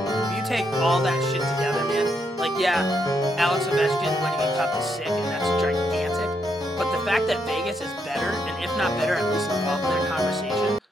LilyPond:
<<
  \new Staff \with { instrumentName = "Harpsichord" } { \time 4/4 \key bes \minor \tempo 4 = 90 << { r1 | ges''4 f''4 ees''8 ges''4. | f''2.~ f''8 r8 | des''2 ees''4 ges''4 | } \\ { f'16 a'8 g'16 a'16 bes'16 c''16 a'16 bes'16 aes'16 g'16 aes'16 bes'8 g'16 f'16 | des'16 f'8 ees'16 f'16 ges'16 aes'16 f'16 ges'16 f'16 ees'16 f'16 ges'8 ees'16 des'16 | c'8 des'16 ees'16 f'8 ees'16 des'16 c'16 bes16 a16 bes16 c'8 des'16 ees'16 | bes16 des'8 c'16 des'16 ees'16 f'16 des'16 ees'16 des'16 c'16 des'16 ees'8 c'16 bes16 | } >> }
  \new Staff \with { instrumentName = "Harpsichord" } { \clef bass \time 4/4 \key bes \minor a,4 c4 des8 bes,4. | ges,8 des8 c8 des8 ees8 c8 bes,8 aes,8 | f,2.~ f,8 r8 | f,4 bes,8 aes,8 ges,8 f,8 ges,8 aes,8 | }
>>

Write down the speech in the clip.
If you take all that shit together, man, like yeah, Alex Ovechkin winning a cup is sick, and that's gigantic. But the fact that Vegas is better, and if not better, at least involved in that conversation,